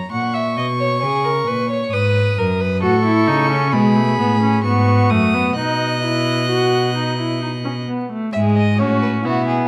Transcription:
0.11 cello A#2, violin F#5 C#6
0.34 violin E5
0.57 cello B2, violin D#5
0.79 violin C#5
1.02 cello C#3, violin G#4
1.25 violin A#4
1.47 cello A#2, violin B4
1.70 violin C#5
1.92 cello G#2, violin B4 D#6
2.38 cello F#2, violin A#4
2.61 violin B4
2.82 cello A2, viola F#4, violin A4 C#6
3.05 viola E4
3.27 cello C#3, viola D#4
3.50 viola C#4
3.71 cello B2, viola G#3, violin G#4 B5
3.96 viola A3
4.18 cello A2, viola B3
4.42 viola C#4
4.63 cello G#2, viola B3, violin F#4 C#6
5.09 cello F#2, viola A3, violin D#6
5.34 viola B3
5.55 cello B2, viola D#4, violin D#5 F#6
6.03 viola E4
6.49 viola F#4
6.95 viola D#4
7.18 viola E4
7.42 viola D#4
7.65 viola C#4
7.88 viola B3
8.11 viola A3
8.33 cello G#2, viola G#3, violin G#4 E5
8.56 violin D#5
8.78 cello A2, viola C#4, violin F#4 C#5
9.02 violin B4
9.24 cello B2, viola B3, violin E4 F#4
9.47 violin G#4

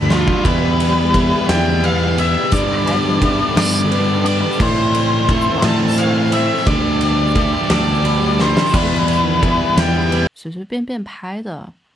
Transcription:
Already playing: picked electric bass D2, clean electric guitar D3 D4, distorted electric guitar G4 A4, ambient pad G4 D5 A5 D6, lead electric guitar B5, vibraphone B5
0.09 overdriven electric guitar D3 A3 D4, clean electric guitar G3, distorted electric guitar G3 G4 A4, lead electric guitar C5, snare
0.13 lead electric guitar A5
0.28 kick
0.42 picked electric bass E2, overdriven electric guitar E3 G3 B3 E4, ambient pad G4 D5, lead electric guitar B4, vibraphone D5, kick, ride
0.47 distorted electric guitar G4, ambient pad B5 E6
0.78 overdriven electric guitar G3 B3 E4, ride
1.12 overdriven electric guitar E3 G3 B3 E4, vibraphone E5, kick, ride
1.17 distorted electric guitar G4
1.47 picked electric bass E2, distorted electric guitar E3 G4, overdriven electric guitar G3 B3 E4, vibraphone D5, lead electric guitar G5, snare, ride
1.83 overdriven electric guitar E3 G3 B3 E4, vibraphone B4, lead electric guitar F5, ride
2.17 overdriven electric guitar G3 B3 E4, distorted electric guitar G4, lead electric guitar E5, ride
2.51 overdriven electric guitar G2 D3 G3 B3 D4, picked electric bass G2, distorted electric guitar G4, ambient pad A4 G5 D6, vibraphone D5, lead electric guitar D5, kick, ride
2.86 overdriven electric guitar G3 B3 D4, ride
3.21 overdriven electric guitar D3 G3 B3 D4, distorted electric guitar G4, vibraphone E5, kick, ride
3.54 picked electric bass G2, overdriven electric guitar B3 D4, distorted electric guitar G4, vibraphone D5, snare, ride
3.58 overdriven electric guitar G3, lead electric guitar D5
3.90 overdriven electric guitar D3 G3 B3 D4, vibraphone B4, ride
4.23 overdriven electric guitar B3 D4, distorted electric guitar G4, lead electric guitar D5, ride
4.29 overdriven electric guitar G3
4.59 overdriven electric guitar A2 E3 A3 C4 E4, picked electric bass A2, distorted electric guitar A4, ambient pad C5 C6 E6, lead electric guitar C5, vibraphone D5, kick, crash
4.93 overdriven electric guitar A3 C4 E4, ride
5.28 overdriven electric guitar E3 A3 C4 E4, distorted electric guitar A4, vibraphone E5, kick, ride
5.62 picked electric bass A2, distorted electric guitar A2 E3 A4, overdriven electric guitar C4 E4, vibraphone D5, lead electric guitar A5, snare, ride
5.66 overdriven electric guitar A3
5.97 overdriven electric guitar E3 A3 C4, vibraphone C5, lead electric guitar F5, ride
6.02 overdriven electric guitar E4
6.31 overdriven electric guitar C4 E4, distorted electric guitar A4, lead electric guitar E5, ride
6.35 overdriven electric guitar A3
6.66 picked electric bass D2, overdriven electric guitar D3 G3 D4 G4, ambient pad G4 D5 A5 D6, vibraphone D5, lead electric guitar D5, kick, ride
6.70 overdriven electric guitar A4
7.01 overdriven electric guitar D4 G4 A4, ride
7.35 overdriven electric guitar G3 D4 G4 A4, vibraphone E5, kick, ride
7.69 picked electric bass D2, distorted electric guitar D3 G3, overdriven electric guitar D4 G4 A4, vibraphone D5, lead electric guitar D5, snare, ride
8.04 overdriven electric guitar G3 D4 G4 A4, vibraphone B5, ride
8.38 overdriven electric guitar D4 G4 A4, lead electric guitar C5, snare
8.57 snare
8.72 picked electric bass E2, overdriven electric guitar E3 G3 B3 E4, ambient pad G4 E5 B5, lead electric guitar B4, vibraphone D5, kick, crash, splash
9.06 overdriven electric guitar G3 B3 E4, ride
9.41 overdriven electric guitar E3 G3 B3 E4, vibraphone E5, kick, ride
9.77 picked electric bass E2, distorted electric guitar E3, overdriven electric guitar G3 B3 E4, vibraphone D5, lead electric guitar G5, snare, ride
10.11 overdriven electric guitar E3 G3 B3 E4, vibraphone B4, ride

